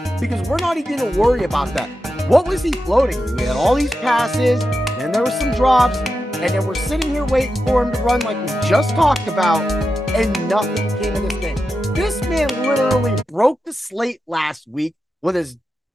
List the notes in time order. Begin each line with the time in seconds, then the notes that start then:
0.05 F#2 D#4, cabasa
0.18 cabasa
0.32 A#3
0.43 kick, cabasa
0.59 B3, finger snap, cabasa
0.71 cabasa
0.86 B3
0.97 D#3, cabasa
1.12 F#1, cabasa
1.24 F#1 G#4, kick, cabasa
1.39 frame drum
1.50 F#3, kick, cabasa
1.65 B1 D#3, frame drum, cabasa
1.77 B3, finger snap, cabasa
2.04 D#3, frame drum, cabasa
2.19 F#2 D#4, cabasa
2.32 cabasa
2.46 F#1 D#3
2.58 F#1, kick, cabasa
2.73 F#4, finger snap, cabasa
2.85 B1, cabasa
2.99 B3
3.12 F#1 G#3 B4, cabasa
3.16 A#4
3.27 C#2, cabasa
3.38 G#1 G#3 B4, kick, crash, cabasa, claves
3.65 B3, kick, cabasa
3.80 B1 G#4, closed hi-hat, cabasa
3.92 D#3 D#5, finger snap, cabasa
4.07 claves
4.19 D#3, cabasa
4.33 G#2 D#4, closed hi-hat, cabasa
4.43 D#5 B5, cabasa
4.61 A#3 F#5, closed hi-hat
4.72 kick, cabasa, claves
4.87 B3, finger snap, closed hi-hat, cabasa
4.99 E5, cabasa
5.14 B3, closed hi-hat
5.26 D#3, cabasa
5.41 G#1, closed hi-hat, cabasa, claves
5.47 E5
5.52 G#1 G#4 D#5 E5, kick, cabasa
5.79 F#3, kick, cabasa
5.94 B1 D#3, closed hi-hat, cabasa
6.06 B3 B4, finger snap, cabasa, claves
6.33 D#3, cabasa
6.48 G#2 D#4, closed hi-hat, cabasa
6.61 cabasa
6.75 G#1 D#3, closed hi-hat, claves
6.86 G#1, kick, cabasa
7.02 F#4, finger snap, closed hi-hat, cabasa
7.14 cabasa
7.28 F#1 B3, kick, closed hi-hat
7.40 G#3, kick, cabasa, claves
7.55 G#2, closed hi-hat, cabasa
7.67 G#1 G#3 D#5, kick, cabasa
7.93 B3 C#5, kick, cabasa
8.09 B1, closed hi-hat, cabasa, claves
8.20 D#3, finger snap, cabasa
8.47 D#3 D#5, cabasa
8.62 G#2 D#4, closed hi-hat, cabasa
8.74 F#5, cabasa, claves
8.89 A#3, closed hi-hat
9.01 kick, cabasa
9.16 B3, finger snap, closed hi-hat, cabasa
9.28 D#5, cabasa
9.43 B3, closed hi-hat, claves
9.54 D#3, cabasa
9.70 G#1, closed hi-hat, cabasa
9.81 G#1 G#4 C#5, kick, cabasa
9.96 closed hi-hat
10.08 F#3, kick, cabasa, claves
10.23 B1 D#3, closed hi-hat, cabasa
10.28 C#5
10.35 B3 B4, finger snap, cabasa
10.50 closed hi-hat
10.62 D#3, cabasa
10.77 G#2 D#4, closed hi-hat, cabasa, claves
10.89 cabasa
11.03 G#1 D#3, closed hi-hat
11.15 G#1 G#3, kick, cabasa
11.30 F#4, finger snap, closed hi-hat, cabasa
11.42 cabasa, claves
11.56 F#1 F#3, kick, closed hi-hat
11.68 G#3 B4, kick, cabasa
11.73 A#4
11.84 G#2, closed hi-hat, cabasa
11.95 G#1 G#3 B4, kick, cabasa, claves
12.22 B3, kick, cabasa
12.37 B1, closed hi-hat, cabasa
12.49 D#3 D#5, finger snap, cabasa
12.64 claves
12.76 D#3, cabasa
12.91 G#2 D#4, closed hi-hat, frame drum, cabasa
13.02 D#5, cabasa
13.18 A#3, closed hi-hat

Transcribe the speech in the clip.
Because we're not even going to worry about that. What was he floating? We had all these passes, then there were some drops, and then we're sitting here waiting for him to run like we just talked about, and nothing came of this game. This man literally broke the slate last week with his